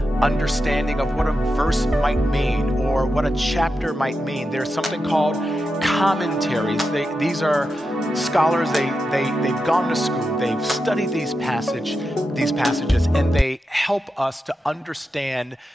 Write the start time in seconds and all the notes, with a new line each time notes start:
Already playing: D1 D3 A3 B3 F#4
0.22 D5
1.19 D1 F#5
1.68 D1
1.92 D1 D5
2.17 F#1
3.87 E3 G#3 D4, closed hi-hat
4.12 closed hi-hat
4.36 closed hi-hat
4.60 closed hi-hat
4.84 clap, closed hi-hat
5.09 closed hi-hat
5.34 closed hi-hat
5.58 closed hi-hat
5.66 closed hi-hat
5.74 closed hi-hat
5.82 closed hi-hat
6.07 closed hi-hat
6.31 closed hi-hat
6.55 closed hi-hat
6.80 clap, closed hi-hat
7.04 closed hi-hat
7.29 closed hi-hat
7.53 closed hi-hat
7.61 closed hi-hat
7.70 closed hi-hat
7.78 D3 A3 B3 F#4, closed hi-hat
8.02 closed hi-hat
8.26 closed hi-hat
8.50 closed hi-hat
8.75 clap, closed hi-hat
8.99 closed hi-hat
9.24 closed hi-hat
9.48 closed hi-hat
9.56 closed hi-hat
9.64 closed hi-hat
9.73 closed hi-hat
9.97 closed hi-hat
10.21 closed hi-hat
10.46 closed hi-hat
10.70 clap, closed hi-hat
10.95 closed hi-hat
11.07 closed hi-hat
11.19 closed hi-hat
11.43 closed hi-hat
11.68 D3 E3 G#3 C#5, closed hi-hat
11.92 closed hi-hat
12.17 F#4, closed hi-hat
12.41 D4, closed hi-hat
12.65 C#4, clap, closed hi-hat
12.90 E2, kick, closed hi-hat
13.14 C#5, closed hi-hat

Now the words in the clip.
understanding of what a verse might mean or what a chapter might mean. There's something called commentaries. They, these are scholars, they, they, they've gone to school, they've studied these, passage, these passages, and they help us to understand